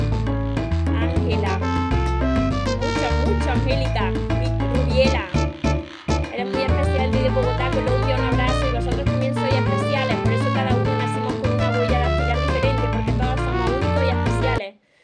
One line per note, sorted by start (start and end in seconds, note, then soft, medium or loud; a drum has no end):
0.00 0.66 A1 medium
0.11 0.24 A3 medium
0.11 0.24 A4 medium
0.11 0.24 A5 medium
0.11 high conga medium
0.11 short guiro medium
0.27 0.51 C#3 medium
0.27 0.51 C#4 medium
0.27 0.51 C#5 medium
0.27 high bongo medium
0.27 high conga soft
0.27 high timbale medium
0.27 long guiro medium
0.42 high conga soft
0.57 0.81 E3 medium
0.57 0.81 E4 medium
0.57 0.81 E5 medium
0.57 high bongo medium
0.57 high conga loud
0.57 high timbale medium
0.57 short guiro medium
0.57 claves medium
0.71 1.13 E2 medium
0.71 high bongo soft
0.71 high timbale medium
0.71 short guiro medium
0.86 0.99 C#3 medium
0.86 0.99 C#4 medium
0.86 0.99 C#5 medium
0.86 high bongo medium
0.86 high conga soft
0.86 high timbale medium
0.86 long guiro medium
1.01 1.26 E3 medium
1.01 1.26 E4 medium
1.01 1.26 E5 medium
1.01 high bongo soft
1.01 high conga soft
1.01 high timbale medium
1.01 claves medium
1.16 1.85 F2 medium
1.16 high bongo medium
1.16 low bongo medium
1.16 high conga medium
1.16 low timbale medium
1.16 short guiro medium
1.31 1.56 A3 medium
1.31 1.56 A4 medium
1.31 1.56 A5 medium
1.31 high bongo soft
1.31 high conga medium
1.31 low timbale loud
1.31 short guiro medium
1.46 1.54 G4 medium
1.46 high bongo medium
1.46 high conga soft
1.46 high timbale medium
1.46 long guiro medium
1.46 claves medium
1.46 maracas medium
1.61 1.85 C4 medium
1.61 1.90 A4 loud
1.61 1.86 C5 medium
1.61 1.86 C6 medium
1.61 high conga soft
1.61 maracas soft
1.76 high bongo medium
1.76 high conga medium
1.76 high timbale medium
1.76 short guiro medium
1.76 maracas soft
1.90 2.32 C2 loud
1.90 2.15 F3 medium
1.90 2.16 F4 medium
1.90 2.23 A4 medium
1.90 2.16 F5 medium
1.90 high conga soft
1.90 low conga medium
1.90 high timbale medium
1.90 short guiro medium
1.90 claves medium
1.90 maracas medium
2.06 high bongo medium
2.06 high conga soft
2.06 long guiro medium
2.06 maracas medium
2.21 2.45 C3 medium
2.21 2.45 C4 medium
2.21 2.46 C5 medium
2.21 2.51 E5 medium
2.21 high conga soft
2.21 high timbale medium
2.21 maracas soft
2.35 3.05 G1 loud
2.35 high bongo medium
2.35 low bongo medium
2.35 high conga medium
2.35 high timbale medium
2.35 short guiro medium
2.35 claves medium
2.35 maracas soft
2.51 2.63 F3 medium
2.51 2.63 F4 medium
2.51 2.65 D5 medium
2.51 2.63 F5 medium
2.51 high conga medium
2.51 short guiro medium
2.51 maracas medium
2.66 2.90 A#2 medium
2.66 2.90 A#3 medium
2.66 2.91 A#4 medium
2.66 2.73 C5 loud
2.66 high bongo medium
2.66 high timbale medium
2.66 long guiro medium
2.66 maracas medium
2.80 3.23 A#4 loud
2.80 high conga soft
2.80 maracas soft
2.95 3.20 D3 medium
2.95 3.20 D4 medium
2.95 3.20 D5 medium
2.95 high bongo medium
2.95 high conga medium
2.95 high timbale medium
2.95 short guiro medium
2.95 claves medium
2.95 maracas soft
3.10 3.52 D2 medium
3.10 high bongo soft
3.10 high timbale medium
3.10 short guiro medium
3.10 maracas medium
3.25 3.38 A#2 medium
3.25 3.38 A#3 medium
3.25 3.67 A#4 medium
3.25 3.38 A#4 medium
3.25 high bongo medium
3.25 high conga soft
3.25 long guiro medium
3.25 maracas medium
3.40 3.65 D3 medium
3.40 3.65 D4 medium
3.40 3.65 D5 medium
3.40 high bongo soft
3.40 high conga soft
3.40 high timbale medium
3.40 claves medium
3.40 maracas soft
3.55 4.24 A1 medium
3.55 high bongo medium
3.55 low bongo medium
3.55 high conga medium
3.55 short guiro medium
3.55 maracas soft
3.70 3.95 E3 medium
3.70 3.95 E4 medium
3.70 3.95 E5 medium
3.70 high bongo soft
3.70 high conga medium
3.70 high timbale medium
3.70 short guiro medium
3.70 maracas medium
3.85 high bongo medium
3.85 high conga soft
3.85 high timbale medium
3.85 long guiro medium
3.85 claves medium
3.85 maracas medium
4.00 4.24 A3 medium
4.00 4.25 A4 medium
4.00 4.25 A5 medium
4.00 high conga soft
4.00 maracas soft
4.15 high bongo medium
4.15 high conga medium
4.15 high timbale medium
4.15 short guiro medium
4.15 maracas soft
4.29 4.71 A1 medium
4.29 4.54 E3 medium
4.29 4.54 E4 medium
4.29 4.54 E5 medium
4.29 high conga soft
4.29 low conga medium
4.29 high timbale loud
4.29 short guiro medium
4.29 claves medium
4.29 maracas medium
4.45 high bongo medium
4.45 long guiro medium
4.45 maracas medium
4.60 4.84 C#3 medium
4.60 4.84 C#4 medium
4.60 4.85 C#5 medium
4.60 high conga soft
4.60 high timbale medium
4.60 maracas soft
4.74 5.02 D2 medium
4.74 high bongo medium
4.74 low bongo medium
4.74 high conga medium
4.74 high timbale medium
4.74 low timbale medium
4.74 short guiro medium
4.74 claves medium
4.74 maracas soft
4.90 5.02 A3 medium
4.90 5.02 A4 medium
4.90 5.02 A5 medium
4.90 high conga medium
4.90 short guiro medium
4.90 maracas medium
5.04 5.15 D2 medium
5.04 5.14 D4 medium
5.04 5.14 E4 medium
5.04 5.14 F4 medium
5.04 5.12 A4 loud
5.04 low bongo loud
5.04 high conga loud
5.04 high timbale loud
5.04 long guiro medium
5.04 claves loud
5.04 maracas medium
5.34 5.45 D2 loud
5.34 5.44 D4 loud
5.34 5.44 E4 medium
5.34 5.44 F4 medium
5.34 5.42 A4 medium
5.34 low bongo medium
5.34 high conga medium
5.34 high timbale medium
5.34 long guiro medium
5.34 claves medium
5.34 maracas medium
5.64 5.75 D2 loud
5.64 5.74 D4 loud
5.64 5.74 E4 medium
5.64 5.74 F4 loud
5.64 5.71 A4 medium
5.64 low bongo loud
5.64 high conga loud
5.64 high timbale loud
5.64 long guiro medium
5.64 claves loud
5.64 maracas loud
6.08 6.20 D2 medium
6.08 6.18 D4 medium
6.08 6.18 E4 medium
6.08 6.18 F4 medium
6.08 6.17 A4 loud
6.08 low bongo loud
6.08 high conga loud
6.08 high timbale loud
6.08 long guiro loud
6.08 claves medium
6.08 maracas medium
6.24 high bongo medium
6.24 high conga soft
6.24 high timbale medium
6.24 long guiro medium
6.24 claves medium
6.24 maracas medium
6.38 6.63 G3 medium
6.38 6.63 G4 medium
6.38 6.63 G5 medium
6.38 high conga soft
6.53 6.68 A4 medium
6.53 high bongo medium
6.53 high conga medium
6.53 high timbale medium
6.53 low timbale medium
6.53 short guiro medium
6.53 maracas medium
6.68 7.10 E2 medium
6.68 6.93 D4 medium
6.68 6.86 F#4 medium
6.68 6.93 D5 medium
6.68 6.93 D6 medium
6.68 high conga loud
6.68 low conga medium
6.68 high timbale medium
6.68 short guiro medium
6.68 claves medium
6.68 maracas soft
6.83 6.99 G4 loud
6.83 high bongo medium
6.83 high conga soft
6.83 low conga medium
6.83 long guiro medium
6.83 maracas medium
6.98 7.22 A3 medium
6.98 7.16 A#3 soft
6.98 7.23 A4 medium
6.98 7.23 A5 medium
6.98 high conga soft
6.98 high timbale medium
6.98 maracas medium
7.12 7.82 A1 medium
7.12 7.31 D4 medium
7.12 high bongo medium
7.12 low bongo medium
7.12 high timbale medium
7.12 low timbale medium
7.12 short guiro medium
7.12 claves medium
7.12 maracas medium
7.27 7.40 A3 medium
7.27 7.46 G4 medium
7.27 7.40 A4 medium
7.27 7.40 A5 medium
7.27 high timbale medium
7.27 short guiro medium
7.27 maracas soft
7.42 7.67 D#3 medium
7.42 7.67 D#4 medium
7.42 7.58 A4 loud
7.42 7.67 D#5 medium
7.42 high bongo medium
7.42 high conga soft
7.42 long guiro medium
7.42 maracas medium
7.58 7.76 F4 medium
7.58 high conga soft
7.58 high timbale medium
7.72 7.97 A3 medium
7.72 7.90 D#4 medium
7.72 7.97 A4 medium
7.72 7.97 A5 medium
7.72 high bongo medium
7.72 high conga loud
7.72 high timbale medium
7.72 low timbale medium
7.72 short guiro medium
7.72 claves medium
7.72 maracas medium
7.87 8.29 A1 medium
7.87 8.05 G4 medium
7.87 high bongo soft
7.87 high conga loud
7.87 short guiro medium
7.87 maracas soft
8.02 8.14 D#4 medium
8.02 8.18 A4 loud
8.02 8.15 D#5 medium
8.02 8.15 D#6 medium
8.02 high bongo medium
8.02 high conga soft
8.02 high timbale medium
8.02 long guiro medium
8.02 maracas medium
8.17 8.41 C4 medium
8.17 8.35 A#4 medium
8.17 8.42 C5 medium
8.17 8.42 C6 medium
8.17 high bongo soft
8.17 high conga soft
8.17 high timbale medium
8.17 claves medium
8.17 maracas medium
8.31 9.01 A#1 medium
8.31 8.47 C5 medium
8.31 high bongo medium
8.31 low bongo medium
8.31 high conga medium
8.31 low timbale medium
8.31 short guiro medium
8.31 maracas medium
8.47 8.71 D3 medium
8.47 8.71 D4 medium
8.47 8.72 D5 medium
8.47 8.61 D#5 loud
8.47 high bongo soft
8.47 high conga medium
8.47 high timbale medium
8.47 short guiro medium
8.62 8.72 D5 medium
8.62 high bongo medium
8.62 high conga soft
8.62 high timbale medium
8.62 long guiro medium
8.62 claves medium
8.62 maracas medium
8.77 9.01 F3 medium
8.77 9.01 F4 medium
8.77 9.01 F5 medium
8.77 high conga soft
8.91 high bongo medium
8.91 high conga loud
8.91 high timbale medium
8.91 low timbale medium
8.91 short guiro medium
8.91 maracas medium
9.06 9.48 A#2 medium
9.06 9.31 D4 medium
9.06 9.31 D5 medium
9.06 9.31 D6 medium
9.06 high conga medium
9.06 low conga medium
9.06 high timbale loud
9.06 short guiro medium
9.06 claves medium
9.06 maracas soft
9.21 high bongo medium
9.21 high conga soft
9.21 long guiro medium
9.21 maracas medium
9.36 9.61 A#3 medium
9.36 9.54 A4 medium
9.36 9.61 A#4 medium
9.36 9.61 A#5 medium
9.36 high conga soft
9.36 high timbale medium
9.36 maracas medium
9.50 10.20 A2 medium
9.50 9.68 A#4 medium
9.50 high bongo medium
9.50 low bongo medium
9.50 high conga soft
9.50 high timbale loud
9.50 low timbale medium
9.50 short guiro medium
9.50 claves medium
9.50 maracas medium
9.66 9.78 G3 medium
9.66 9.78 G4 medium
9.66 9.84 C#5 loud
9.66 9.78 G5 medium
9.66 high conga medium
9.66 high timbale medium
9.66 short guiro medium
9.66 maracas soft
9.81 10.05 D3 medium
9.81 10.05 D4 medium
9.81 10.05 D5 medium
9.81 9.96 D5 loud
9.81 high bongo medium
9.81 high conga soft
9.81 long guiro medium
9.81 maracas medium
9.96 10.13 C5 loud
9.96 high conga soft
9.96 high timbale medium
9.96 maracas medium
10.10 10.35 G3 medium
10.10 10.35 G4 medium
10.10 10.25 A4 medium
10.10 10.35 G5 medium
10.10 high bongo medium
10.10 high conga medium
10.10 high timbale medium
10.10 low timbale medium
10.10 short guiro medium
10.10 claves medium
10.10 maracas medium
10.24 10.66 A2 medium
10.24 10.43 C5 loud
10.24 high bongo soft
10.24 high conga loud
10.24 short guiro medium
10.24 maracas soft
10.40 10.52 C#4 medium
10.40 10.53 C#5 medium
10.40 10.57 C#5 loud
10.40 10.53 C#6 medium
10.40 high bongo medium
10.40 high conga soft
10.40 high timbale medium
10.40 long guiro medium
10.40 maracas medium
10.55 10.79 G3 medium
10.55 10.72 E4 medium
10.55 10.80 G4 medium
10.55 10.80 G5 medium
10.55 high bongo soft
10.55 high conga soft
10.55 high timbale medium
10.55 claves medium
10.55 maracas medium
10.69 11.38 A2 medium
10.69 10.85 G4 medium
10.69 high bongo medium
10.69 low bongo medium
10.69 high conga medium
10.69 low timbale medium
10.69 short guiro medium
10.69 maracas medium
10.84 11.09 D3 medium
10.84 11.09 D4 medium
10.84 11.27 A4 medium
10.84 11.10 D5 medium
10.84 high bongo soft
10.84 high conga medium
10.84 high timbale medium
10.84 short guiro medium
10.84 maracas soft
10.99 high bongo medium
10.99 high conga soft
10.99 high timbale medium
10.99 long guiro medium
10.99 claves medium
10.99 maracas medium
11.14 11.39 A3 medium
11.14 11.39 A4 medium
11.14 11.39 A5 medium
11.14 high conga soft
11.29 high bongo medium
11.29 high conga medium
11.29 high timbale medium
11.29 low timbale medium
11.29 short guiro medium
11.29 maracas medium
11.44 11.85 A2 medium
11.44 11.69 D4 medium
11.44 11.69 D5 medium
11.44 11.69 D6 medium
11.44 high conga medium
11.44 low conga medium
11.44 high timbale loud
11.44 short guiro medium
11.44 claves medium
11.44 maracas soft
11.59 11.71 E5 medium
11.59 high bongo medium
11.59 high conga soft
11.59 low conga medium
11.59 long guiro medium
11.59 maracas medium
11.70 11.81 F5 loud
11.74 11.98 D4 medium
11.74 11.98 D5 medium
11.74 11.98 D6 medium
11.74 high conga soft
11.74 high timbale medium
11.80 11.91 E5 medium
11.88 12.57 D2 loud
11.88 12.03 D5 medium
11.88 high bongo medium
11.88 low bongo medium
11.88 high timbale medium
11.88 low timbale medium
11.88 short guiro medium
11.88 claves medium
11.88 maracas medium
12.03 12.16 F3 medium
12.03 12.16 F4 medium
12.03 12.21 E5 loud
12.03 12.16 F5 medium
12.03 high timbale medium
12.03 short guiro medium
12.03 maracas soft
12.18 12.43 D3 medium
12.18 12.43 D4 medium
12.18 12.43 D5 medium
12.18 12.34 F5 loud
12.18 high bongo medium
12.18 high conga soft
12.18 long guiro medium
12.18 maracas medium
12.33 12.51 D5 loud
12.33 high conga soft
12.33 high timbale medium
12.33 maracas medium
12.48 12.73 F3 medium
12.48 12.73 F4 medium
12.48 12.66 C5 loud
12.48 12.73 F5 medium
12.48 high bongo medium
12.48 high conga loud
12.48 high timbale loud
12.48 low timbale medium
12.48 short guiro medium
12.48 claves medium
12.48 maracas medium
12.62 13.04 A1 medium
12.62 12.93 A4 medium
12.62 high bongo soft
12.62 high conga loud
12.62 short guiro medium
12.62 maracas soft
12.78 12.90 D4 medium
12.78 12.90 D5 medium
12.78 12.90 D6 medium
12.78 high bongo medium
12.78 high timbale medium
12.78 long guiro medium
12.78 maracas medium
12.93 13.17 A3 medium
12.93 13.17 A4 medium
12.93 13.17 A5 medium
12.93 high bongo soft
12.93 high conga soft
12.93 high timbale medium
12.93 claves medium
13.07 13.76 A#1 medium
13.07 high bongo medium
13.07 low bongo medium
13.07 high conga medium
13.07 low timbale medium
13.07 short guiro medium
13.07 maracas medium
13.22 13.47 D3 medium
13.22 13.47 D4 medium
13.22 13.47 D5 medium
13.22 high bongo soft
13.22 high conga loud
13.22 high timbale medium
13.22 short guiro medium
13.22 maracas soft
13.37 13.54 F4 medium
13.37 high bongo medium
13.37 high conga soft
13.37 high timbale loud
13.37 long guiro medium
13.37 claves medium
13.37 maracas medium
13.52 13.76 F3 medium
13.52 13.76 F4 medium
13.52 13.69 F#4 loud
13.52 13.77 F5 medium
13.52 high conga soft
13.67 13.82 G4 medium
13.67 high bongo medium
13.67 high conga loud
13.67 high timbale medium
13.67 low timbale medium
13.67 short guiro medium
13.67 maracas medium
13.81 14.23 F2 loud
13.81 14.06 D4 medium
13.81 13.99 A4 loud
13.81 14.06 D5 medium
13.81 14.06 D6 medium
13.81 high conga loud
13.81 low conga loud
13.81 high timbale loud
13.81 short guiro medium
13.81 claves medium
13.81 maracas soft
13.96 14.12 A#4 loud
13.96 high bongo medium
13.96 high conga soft
13.96 long guiro medium
13.96 maracas medium
14.11 14.36 A#3 medium
14.11 14.29 D4 medium
14.11 14.36 A#4 medium
14.11 14.36 A#5 medium
14.11 high conga soft
14.11 high timbale medium
14.26 14.58 A1 medium
14.26 14.41 F4 medium
14.26 high bongo medium
14.26 low bongo medium
14.26 high conga soft
14.26 high timbale loud
14.26 low timbale medium
14.26 short guiro medium
14.26 claves medium
14.26 maracas medium
14.41 14.53 E3 medium
14.41 14.53 E4 medium
14.41 14.58 A#4 loud
14.41 14.53 E5 medium
14.41 high timbale medium
14.41 short guiro medium
14.41 maracas soft